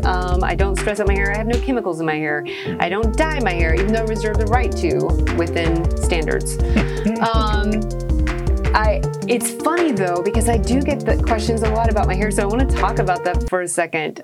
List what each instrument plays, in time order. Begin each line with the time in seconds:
0.03 808-style bass G1, grand piano A4, kick, closed hi-hat
0.13 closed hi-hat
0.22 grand piano G4, closed hi-hat
0.28 808-style bass F1, kick, closed hi-hat
0.34 closed hi-hat
0.40 closed hi-hat
0.50 closed hi-hat
0.59 808-style bass G1, grand piano F4, kick, closed hi-hat
0.78 grand piano G4, clap, closed hi-hat
0.88 closed hi-hat
0.97 grand piano A4, closed hi-hat
1.07 808-style bass G1, kick, closed hi-hat
1.15 grand piano A#4, closed hi-hat
1.26 closed hi-hat
1.34 closed hi-hat
1.53 grand piano G4, kick, snare
1.72 grand piano F4
2.10 grand piano D#4
2.28 grand piano F4
2.47 grand piano G4
2.65 grand piano A4
3.03 808-style bass G1, grand piano A4, soft synth lead A#4, kick, closed hi-hat
3.14 closed hi-hat
3.22 grand piano G4, closed hi-hat
3.31 closed hi-hat
3.41 closed hi-hat
3.50 closed hi-hat
3.59 808-style bass G1, grand piano F4, kick, closed hi-hat
3.69 kick
3.78 grand piano G4, clap, closed hi-hat
3.89 closed hi-hat
3.97 grand piano A4, closed hi-hat
4.07 closed hi-hat
4.15 grand piano A#4, closed hi-hat
4.26 closed hi-hat
4.34 808-style bass G2, kick, closed hi-hat
4.41 closed hi-hat
4.47 closed hi-hat
4.53 808-style bass D2, grand piano G4, soft synth lead D5, kick, closed hi-hat
4.64 closed hi-hat
4.72 grand piano F4, closed hi-hat
4.81 closed hi-hat
4.90 808-style bass D3, soft synth lead C5, closed hi-hat
5.00 closed hi-hat
5.09 808-style bass F2, grand piano D#4, soft synth lead A#4, kick, open hi-hat
5.19 kick
5.28 grand piano F4, soft synth lead A4, clap, closed hi-hat
5.38 closed hi-hat
5.47 grand piano G4, soft synth lead C5, closed hi-hat
5.57 closed hi-hat
5.66 808-style bass D3, grand piano A4, kick, clap, closed hi-hat
5.76 closed hi-hat
5.84 808-style bass D2, soft synth lead D5, kick, closed hi-hat
5.91 closed hi-hat
5.97 closed hi-hat
6.03 808-style bass G1, grand piano A4, soft synth lead A#4, kick, closed hi-hat
6.14 closed hi-hat
6.22 grand piano G4, closed hi-hat
6.31 closed hi-hat
6.41 closed hi-hat
6.50 closed hi-hat
6.59 808-style bass G1, grand piano F4, kick, closed hi-hat
6.69 kick
6.78 grand piano G4, clap, closed hi-hat
6.88 closed hi-hat
6.96 grand piano A4, closed hi-hat
7.07 closed hi-hat
7.15 grand piano A#4, closed hi-hat
7.26 closed hi-hat
7.34 808-style bass G1, kick, closed hi-hat
7.41 closed hi-hat
7.47 closed hi-hat
7.53 808-style bass F1, grand piano G4, soft synth lead D5, kick, closed hi-hat
7.64 closed hi-hat
7.72 grand piano F4, closed hi-hat
7.82 closed hi-hat
7.91 soft synth lead C5, closed hi-hat
8.00 closed hi-hat
8.09 808-style bass F1, grand piano D#4, soft synth lead C5, kick, open hi-hat
8.19 kick
8.28 grand piano F4, clap, closed hi-hat
8.38 closed hi-hat
8.47 808-style bass C2, grand piano G4, soft synth lead D5, kick, closed hi-hat
8.57 closed hi-hat
8.65 808-style bass C2, grand piano A4, kick, clap, closed hi-hat
8.76 closed hi-hat
8.84 808-style bass G1, kick, closed hi-hat
9.03 synth pluck D3, grand piano A4, soft synth lead A#4, closed hi-hat
9.14 closed hi-hat
9.22 synth pluck G3, grand piano G4, closed hi-hat
9.31 closed hi-hat
9.41 synth pluck A#3, closed hi-hat
9.50 closed hi-hat
9.59 synth pluck D4, grand piano F4, closed hi-hat
9.78 grand piano G4, synth pluck D5, clap, closed hi-hat
9.88 closed hi-hat
9.97 synth pluck D3, grand piano A4, closed hi-hat
10.07 closed hi-hat
10.15 grand piano A#4, closed hi-hat
10.26 closed hi-hat
10.34 808-style bass G2, synth pluck A#3, kick, closed hi-hat
10.41 closed hi-hat
10.47 closed hi-hat
10.53 808-style bass D2, synth pluck D3, grand piano G4, soft synth lead D5, kick, closed hi-hat
10.64 closed hi-hat
10.72 synth pluck F3, grand piano F4, closed hi-hat
10.81 closed hi-hat
10.91 808-style bass D3, synth pluck A3, soft synth lead C5, closed hi-hat
11.00 closed hi-hat
11.09 808-style bass F2, synth pluck D4, grand piano D#4, soft synth lead A#4, kick, open hi-hat
11.19 808-style bass D2, kick
11.28 grand piano F4, soft synth lead A4, synth pluck D5, clap, closed hi-hat
11.38 closed hi-hat
11.47 synth pluck D3, grand piano G4, soft synth lead C5, closed hi-hat
11.57 closed hi-hat
11.66 808-style bass D3, grand piano A4, kick, clap, closed hi-hat
11.76 closed hi-hat
11.84 808-style bass D2, synth pluck A3, soft synth lead D5, kick, closed hi-hat
11.91 closed hi-hat
11.97 closed hi-hat
12.03 808-style bass G1, synth pluck D3, grand piano A4, soft synth lead A#4, kick, closed hi-hat
12.14 closed hi-hat
12.22 synth pluck G3, grand piano G4, closed hi-hat
12.31 closed hi-hat
12.41 synth pluck A#3, closed hi-hat
12.50 closed hi-hat
12.59 808-style bass G1, synth pluck D4, grand piano F4, kick, closed hi-hat
12.69 808-style bass G1, kick
12.78 grand piano G4, synth pluck D5, clap, closed hi-hat
12.88 closed hi-hat
12.97 synth pluck D3, grand piano A4, closed hi-hat
13.07 closed hi-hat
13.15 grand piano A#4, closed hi-hat
13.26 closed hi-hat
13.34 808-style bass G1, synth pluck A#3, kick, closed hi-hat
13.41 closed hi-hat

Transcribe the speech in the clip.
Um, I don't stress out my hair. I have no chemicals in my hair. I don't dye my hair, even though I reserve the right to within standards. um, I it's funny though because I do get the questions a lot about my hair, so I want to talk about that for a second.